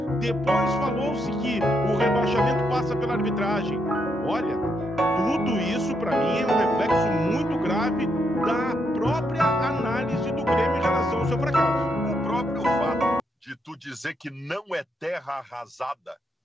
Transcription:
0.00 0.10 C#4 soft
0.00 0.10 D#4 soft
0.00 0.10 C#5 soft
0.00 0.10 D#5 soft
0.00 0.10 F#5 soft
0.07 1.58 C#2 medium
0.28 0.59 E4 soft
0.47 0.78 G#3 soft
0.47 1.59 C#5 medium
0.47 1.59 F#5 medium
0.47 1.59 A#5 medium
0.47 1.62 C#6 medium
0.67 0.98 E4 soft
0.86 1.17 A#3 soft
1.05 1.36 E4 soft
1.24 1.54 G#3 soft
1.44 1.63 E4 soft
1.61 2.34 C#2 soft
1.61 1.97 G#4 medium
1.61 1.97 C#5 medium
1.61 1.97 E5 medium
1.61 1.99 G#5 medium
1.83 2.12 F#4 soft
2.00 2.30 G#3 soft
2.00 2.34 A#4 medium
2.00 2.35 D#5 medium
2.00 2.35 F#5 medium
2.00 2.37 A#5 medium
2.22 2.38 F#4 soft
2.37 4.59 C#2 medium
2.37 4.21 B4 medium
2.37 3.84 E5 medium
2.37 3.87 G#5 medium
2.37 4.25 B5 medium
2.55 2.85 F#4 soft
2.73 3.03 E3 soft
2.92 3.22 F#4 soft
3.12 3.42 G#3 soft
3.30 3.60 F#4 soft
3.49 3.80 E3 soft
3.66 3.98 F#4 soft
3.85 4.17 D#4 soft
3.85 4.57 E5 soft
3.85 4.59 G#5 soft
3.91 4.60 D#6 soft
3.91 4.62 F#6 soft
4.06 4.25 C#4 soft
4.25 4.54 D#4 soft
4.42 4.61 F#4 soft
4.62 6.83 A1 medium
4.80 5.10 E4 soft
4.98 5.28 E3 soft
4.98 6.07 C#5 medium
4.98 6.07 F#5 medium
4.98 6.07 A5 medium
4.98 6.10 C#6 medium
5.17 5.47 E4 soft
5.37 5.66 G#3 soft
5.55 5.85 E4 soft
5.74 6.04 E3 soft
5.93 6.23 E4 medium
6.12 6.42 B3 soft
6.12 6.47 G#4 medium
6.12 6.47 C#5 medium
6.12 6.47 E5 medium
6.12 6.49 G#5 medium
6.32 6.50 A3 soft
6.49 6.80 B3 soft
6.49 6.85 A4 medium
6.49 6.84 D#5 medium
6.49 6.84 F#5 medium
6.49 6.87 A5 medium
6.70 6.88 E4 soft
6.89 9.01 A1 medium
6.89 8.65 B4 medium
6.89 8.33 E5 medium
6.89 8.36 G#5 medium
6.89 8.39 B5 medium
7.09 7.37 D#4 soft
7.27 7.55 E3 soft
7.46 7.74 D#4 soft
7.64 7.92 G#3 soft
7.80 8.08 D#4 medium
7.98 8.26 E3 soft
8.15 8.43 D#4 medium
8.34 8.61 B3 soft
8.34 9.00 E5 soft
8.34 9.01 G#5 soft
8.41 9.03 B5 soft
8.41 9.05 D#6 soft
8.51 8.68 A#3 soft
8.68 8.96 B3 soft
8.85 9.03 D#4 soft
9.05 10.44 B1 medium
9.23 9.51 C#4 soft
9.40 9.69 F#3 soft
9.40 10.44 E5 medium
9.40 10.44 A5 medium
9.40 10.45 C#6 medium
9.40 10.48 E6 medium
9.59 9.87 C#4 soft
9.78 10.06 A3 medium
9.94 10.23 C#4 soft
10.12 10.41 F#3 soft
10.29 10.47 C#4 medium
10.47 11.17 E2 medium
10.47 10.81 B4 medium
10.47 10.81 E5 medium
10.47 10.81 G#5 medium
10.47 10.83 B5 medium
10.66 10.94 C#4 soft
10.83 11.13 F#3 soft
10.83 11.17 C#5 medium
10.83 11.17 F#5 medium
10.83 11.17 A#5 medium
10.83 11.19 C#6 medium
11.01 11.19 C#4 medium
11.20 13.20 C#2 medium
11.38 11.67 C#4 soft
11.54 11.85 E3 soft
11.54 12.61 E5 medium
11.54 12.60 A#5 medium
11.54 12.61 C#6 medium
11.54 12.64 E6 medium
11.74 12.03 C#4 soft
11.94 12.22 G#3 soft
12.12 12.40 C#4 soft
12.30 12.58 E3 soft
12.48 12.76 C#4 soft
12.64 12.94 B3 soft
12.64 12.99 B4 medium
12.64 12.99 E5 medium
12.64 12.99 G#5 medium
12.64 13.00 B5 medium
12.84 13.01 A#3 soft
13.01 13.20 B3 soft
13.01 13.20 C#5 soft
13.01 13.20 F#5 medium
13.01 13.20 A#5 medium
13.01 13.20 C#6 medium

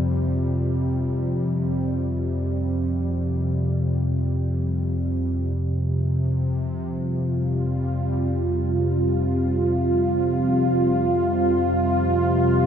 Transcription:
0.00 5.52 F2 medium
0.00 5.52 C3 medium
0.00 5.53 C3 medium
0.00 5.54 G3 medium
0.00 5.54 F4 medium
5.53 12.66 F2 medium
5.53 12.66 C3 medium
6.55 12.66 F4 medium
6.80 12.66 G3 medium

